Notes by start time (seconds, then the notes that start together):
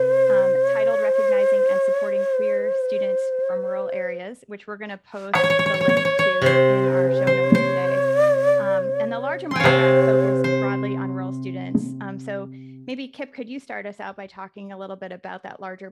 Already playing: C3 A#4 C5
0.18 B4
0.49 C5
0.71 C#5
1.11 C5
1.79 C#5
2.19 C5
5.34 C#5, taiko rim
5.44 C#5
5.50 C#5
5.59 C#5
5.66 C#5
5.74 C#5
5.81 C#5
5.89 C#5, taiko high
5.97 C#5
6.05 C#5
6.19 C#5
6.42 C3 C5
6.46 C5
6.98 G#4
7.27 C5
7.50 C#5, taiko high
7.55 C5
7.98 C#5
8.16 D5
8.34 C#5
8.54 D5
8.72 C#5
9.51 C6
9.56 G5 G#5
9.60 C3 C5 C#5 F5
9.65 C5, taiko rim
10.44 C5
11.75 taiko high